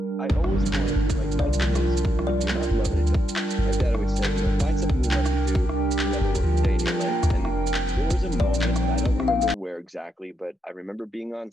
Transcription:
Already playing: G3 D4 G4 A#4 G5
0.29 G1, kick, impact
0.44 cross-stick
0.66 shaker
0.73 D3, clap
0.77 F4 G5
0.88 shaker
0.95 G1
1.10 kick, shaker
1.32 shaker
1.39 C2 D5, kick
1.53 shaker
1.61 F3, clap
1.75 cross-stick, shaker
1.97 shaker
2.05 kick
2.19 cross-stick
2.27 D5
2.41 shaker
2.48 clap
2.63 shaker
2.70 G1
2.85 kick, shaker
2.92 D2
3.07 shaker
3.14 kick
3.29 shaker
3.36 cross-stick, clap
3.51 shaker
3.58 G1
3.73 shaker
3.80 G1, kick
3.94 cross-stick
4.16 shaker
4.23 D3, clap
4.38 shaker
4.46 G1
4.60 kick, shaker
4.82 shaker
4.88 C2 G4, kick
5.04 shaker
5.11 clap
5.25 cross-stick, shaker
5.47 shaker
5.55 kick
5.69 cross-stick
5.91 shaker
5.99 clap
6.13 shaker
6.20 G1
6.35 kick, shaker
6.42 D2 F3
6.57 shaker
6.64 A#1, kick
6.79 shaker
6.87 cross-stick, clap
7.01 shaker
7.08 A#3
7.23 D2, cross-stick, shaker
7.30 F1 F3, kick
7.45 C4, cross-stick
7.67 shaker
7.74 clap
7.88 shaker
7.96 F1 D#4
8.10 kick, shaker
8.32 shaker
8.40 A#1 C4 D5, kick
8.54 shaker
8.61 clap
8.76 cross-stick, shaker
8.98 shaker
9.05 kick
9.20 cross-stick
9.28 F5
9.42 F5, shaker
9.49 clap

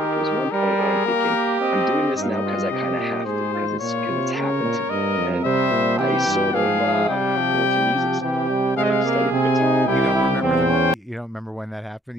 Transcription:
Already playing: D#3 G4 A#4
0.26 A#4
0.52 G3 G4 A#4
0.79 G#4
1.06 A#3 G4
1.61 C4 D#5
2.16 G2 D#4 D#5
2.23 F5
2.30 D#5
2.45 F4
2.71 C3 G4
2.98 A#2
3.26 G#2 G#4 C5
3.54 F4
3.80 A#2 F4 C#5
4.09 C3
4.35 C#3 A#4 C#5
4.63 A#2
4.90 G2 D#5
5.17 F2
5.44 C3 G3 C5 E5
5.72 A#2
5.98 C3 E3 G4 G5
6.27 G2
6.54 G#2 F3 G#4 F5
6.82 F3
7.09 C3 G3 G4 G5
7.38 F3
7.65 G3
7.94 F3
8.21 C3 E3 G4 G5
8.50 G3
8.77 C3 G#3 G#4 F5
8.84 D#5
8.91 F5
9.04 A#3
9.32 C3 C4 G#5
9.60 D#4
9.87 C2 E4 G4 G5
10.15 E4
10.42 E2 C4 C5 G5
10.70 C#4

